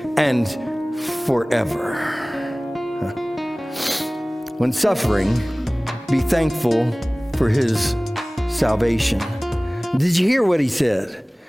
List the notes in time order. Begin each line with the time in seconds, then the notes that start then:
0.04 B2 G#3 D#4
0.25 C#4
0.67 D#4
1.08 F4
1.50 D#4
1.71 C#3 A#3 F4
1.92 D#4
2.34 C#4
2.75 F4
3.17 F4
3.37 D#3 D#4 F#4
3.59 C#4
4.00 D#4
4.83 A#3
5.04 A#1 F4, kick, closed hi-hat, crash
5.25 D#4
5.36 closed hi-hat
5.67 A#2 C#4, kick, closed hi-hat
5.88 clap, closed hi-hat
6.08 F4, closed hi-hat
6.19 A#1, kick, closed hi-hat
6.50 F4, closed hi-hat
6.71 D#4, closed hi-hat
6.92 C#4
7.02 G#1, kick, closed hi-hat
7.34 G#2 D#4, kick, closed hi-hat
7.54 closed hi-hat
7.61 closed hi-hat
7.68 closed hi-hat
7.75 D#2 F4
7.86 G#2, kick, closed hi-hat
8.06 closed hi-hat
8.17 D#4, clap, open hi-hat
8.38 A#1 F4, kick, closed hi-hat
8.59 D#4
8.69 closed hi-hat
9.00 C#2 C#4, kick, closed hi-hat
9.21 A#2, clap, closed hi-hat
9.37 C#2
9.42 F4, closed hi-hat
9.52 F2, kick, closed hi-hat
9.73 A#2
9.83 F4, closed hi-hat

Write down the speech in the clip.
and forever. When suffering, be thankful for his salvation. Did you hear what he said?